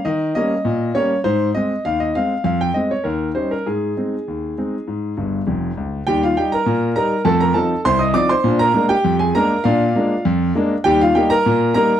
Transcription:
X:1
M:2/4
L:1/16
Q:1/4=100
K:Ab
V:1 name="Grand piano"
e2 e4 d2 | c2 e2 f e f2 | f g e d B2 c B | A8- |
A6 z2 | [K:Eb] [Gg] [Ff] [Gg] [Bb]3 [Bb]2 | [=A=a] [Bb] [Aa]2 [cc'] [ee'] [dd'] [cc']- | [cc'] [Bb]2 [Gg]2 [Aa] [Bb]2 |
[Fdf]6 z2 | [Gg] [Ff] [Gg] [Bb]3 [Bb]2 |]
V:2 name="Grand piano" clef=bass
E,2 [G,B,D]2 B,,2 [G,B,D]2 | A,,2 [A,C]2 E,,2 [A,C]2 | F,,2 [A,C]2 E,,2 [G,DE]2 | A,,2 [A,CE]2 E,,2 [A,CE]2 |
A,,2 [G,,,G,,]2 [F,,,F,,]2 D,,2 | [K:Eb] [E,,G,]2 [G,E]2 B,,2 [G,E]2 | [F,,=A,]2 [F,CE]2 C,,2 [F,CE]2 | [B,,D]2 [A,B,D]2 F,,2 [A,B,D]2 |
[B,,D]2 [A,B,D]2 F,,2 [A,B,D]2 | [E,,G,]2 [G,B,E]2 B,,2 [G,B,E]2 |]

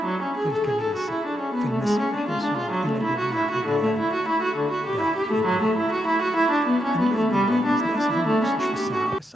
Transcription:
X:1
M:6/8
L:1/16
Q:3/8=66
K:F#m
V:1 name="Viola"
F, C G A G A F E D C B, A, | G, C D ^E D E F, A, =E F E F | [K:D] D, A, E F E F D, F G E G A, | F, A, E F E F E D B, C B, A, |
G, B, D E D E A, C F G F G |]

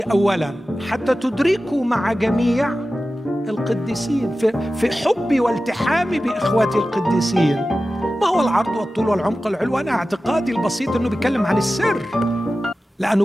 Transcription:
X:1
M:4/4
L:1/8
Q:"Swing" 1/4=189
K:Bb
V:1 name="Upright piano"
z8 | z8 | z8 | z8 |
[Ff]2 [Bb]2 [cc']3 [ee'] | [dd'] [cc'] [cc'] [Aa] [Bb]2 [Gg] [Ff] | [Gg]2 [Bb]2 [cc']2 [Bb]2 | [Aa]6- [Aa] z |
[Ff]2 [Bb]2 [cc']3 [ee'] | [Aa]2 [cc']2 [dd']3 [ff'] |]
V:2 name="Upright piano"
[B,,,B,,]2 [B,DF]2 [F,,,F,,]2 [B,DF]2 | [B,,,B,,]2 [B,DF]2 [F,,,F,,]2 [_C,,_C,]2 | [B,,D]2 [C,E]2 [D,F]2 [C,E]2 | [B,,,B,,]2 [B,EG]2 [E,,E,]2 [B,EG]2 |
[B,,,B,,]2 [B,DF]2 [F,,,F,,]2 [A,EF]2 | [C,,C,]2 [A,EF]2 [B,,,B,,]2 [B,DF]2 | [E,,,E,,]2 [B,EG]2 [B,,,B,,]2 [B,EG]2 | [F,,,F,,]2 [F,CF]2 [C,,C,]2 [F,CF]2 |
[B,,,B,,]2 [F,B,D]2 [F,,,F,,]2 [G,A,E]2 | [C,,C,]2 [F,A,E]2 [B,,,B,,]2 [F,B,D]2 |]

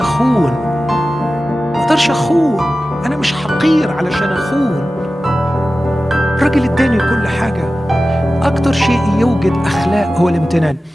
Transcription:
X:1
M:3/4
L:1/16
Q:1/4=68
K:Bb
V:1 name="Grand piano"
[bd']4 [ac']4 [fb]4 | [K:Bm] [bd']4 [d'f']3 [e'g'] [d'f']4 | [be']4 [e'g']3 [f'a'] [e'g']4 | [eg]4 [gb]3 [ac'] [^e^g]4 |]
V:2 name="Grand piano"
(3D,,2 [F,B,D]2 [F,B,D]2 (3[F,B,D]2 [F,B,D]2 [F,B,D]2 (3[F,B,D]2 [F,B,D]2 [F,B,D]2 | [K:Bm] (3D,,2 [F,B,D]2 [F,B,D]2 (3[F,B,D]2 [F,B,D]2 [F,B,D]2 (3[F,B,D]2 [F,B,D]2 [F,B,D]2 | (3[E,,,E,,]2 [G,B,D]2 [G,B,D]2 (3[G,B,D]2 [G,B,D]2 [G,B,D]2 (3[G,B,D]2 [G,B,D]2 [G,B,D]2 | (3[E,,,E,,]2 [G,C]2 [G,C]2 (3[G,C]2 [G,C]2 [G,C]2 (3^E,,2 [B,C]2 [B,C]2 |]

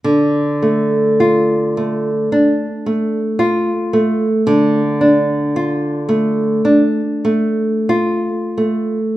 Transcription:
X:1
M:4/4
L:1/8
Q:1/4=54
K:Dm
V:1 name="Nylon-string guitar"
D, A, F A, D A, F A, | D, D F A, D A, F A, |]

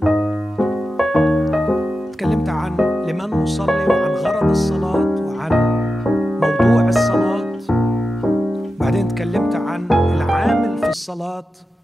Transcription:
X:1
M:4/4
L:1/8
Q:"Swing" 1/4=110
K:Ebmix
V:1 name="Grand piano"
e3 d d e2 z | z2 e3 d d e- | e z3 e3 d | d e2 z4 z |
z4 a g f e |]
V:2 name="Grand piano" clef=bass
A,,2 [A,C_G] z [E,,E,]2 [A,CG] z | E,,2 [A,C_G] z E,,2 [A,CG] z | [E,,G,]2 [G,DE] z B,,,2 [G,DE] z | [B,,,B,,]2 [G,DE] z B,,,2 [G,DE] z |
B,,,2 [A,B,=D] z [F,,,F,,]2 [A,B,D] z |]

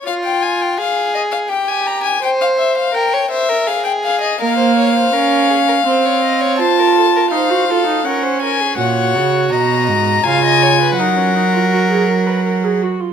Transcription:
X:1
M:3/4
L:1/16
Q:1/4=82
K:Bbm
V:1 name="Violin"
f =g a g f2 e f g a b a | =g f =e f g2 e2 f g f _e | f12 | =a4 f4 g2 _a2 |
[K:F#] f4 a4 g4 | f8- f2 z2 |]
V:2 name="Violin"
F4 A4 =G4 | c4 B d c B A4 | B c d c B2 A B c d e d | c B =A B c2 A2 B c B _A |
[K:F#] c4 d4 e d c B | A8- A2 z2 |]
V:3 name="Viola"
z12 | z12 | B,4 D4 C4 | F4 E G F E D4 |
[K:F#] F8 E4 | D C D E F G A B A G F E |]
V:4 name="Cello" clef=bass
z12 | z12 | z12 | z12 |
[K:F#] A,,2 C,2 B,,2 G,,2 C,4 | F,8- F,2 z2 |]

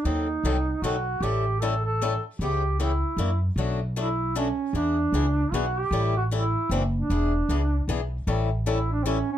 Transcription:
X:1
M:3/4
L:1/16
Q:"Swing" 1/4=153
K:Amix
V:1 name="Duduk"
^D8 F4 | G4 A2 A4 z2 | G4 E6 z2 | z4 E4 C4 |
D8 F2 G2- | G2 F2 E4 =C2 D2- | D8 z4 | z4 E2 D3/2 =C/2 ^C2 C2 |]
V:2 name="Steel-string acoustic guitar"
[^D,F,^B,^DA]2 z2 [D,F,B,DA]2 z2 [D,F,B,DA]2 z2 | [E,G,CEA]2 z2 [E,G,CEA]2 z2 [E,G,CEA]2 z2 | [C,E,B,CG]2 z2 [C,E,B,CG]2 z2 [E,^A,DF]2 z2 | [B,,F,A,DF]2 z2 [B,,F,A,DF]2 z2 [B,,F,A,DF]2 z2 |
[E,B,D^G]2 z2 [E,B,DG]2 z2 [E,B,DG]2 z2 | [E,G,CEA]2 z2 [E,G,CEA]2 z2 [E,^A,DF]2 z2 | [E,B,D^G]2 z2 [E,B,DG]2 z2 [E,B,DG]2 z2 | [E,G,CEA]2 z2 [E,G,CEA]2 z2 [E,G,CEA]2 z2 |]
V:3 name="Upright bass" clef=bass
^D,,4 ^B,,,4 =B,,,4 | A,,,12 | C,,8 F,,4 | B,,,12 |
E,,4 C,,4 B,,,4 | A,,,8 F,,,4 | E,,,4 C,,4 B,,,4 | A,,,12 |]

